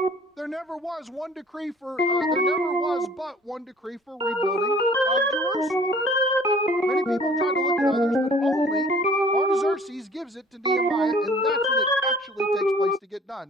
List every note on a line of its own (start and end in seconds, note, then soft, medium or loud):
1.99 2.20 F4 medium
2.21 2.34 D#4 medium
2.36 2.57 F#4 medium
2.58 3.05 F4 medium
4.20 4.43 A#4 medium
4.43 4.56 G4 medium
4.58 4.80 G#4 medium
4.80 4.93 A#4 medium
4.94 5.17 C5 medium
5.17 5.31 C#5 loud
5.33 5.54 C5 medium
5.54 5.68 D#4 medium
5.70 5.92 F#4 medium
5.93 6.05 A#4 medium
6.07 6.40 C5 medium
6.45 6.66 G#4 medium
6.68 6.80 F4 medium
6.82 7.04 F#4 medium
7.06 7.18 A#3 medium
7.20 7.41 D#4 medium
7.41 7.54 F#4 medium
7.55 7.77 F4 medium
7.78 7.91 C#4 medium
7.92 8.14 A#3 medium
8.15 8.28 C4 medium
8.31 8.52 C#4 medium
8.53 8.65 D4 medium
8.67 8.89 D#4 medium
8.90 9.03 F4 medium
9.04 9.73 G4 medium
10.65 10.76 F#4 medium
10.77 10.89 F4 medium
10.90 11.12 D#4 medium
11.13 11.26 G#4 medium
11.28 11.49 A4 medium
11.49 11.62 A#4 loud
11.64 11.86 C5 medium
11.87 12.00 C#5 loud
12.02 12.16 C5 medium
12.40 12.61 G#4 medium
12.61 12.95 G4 medium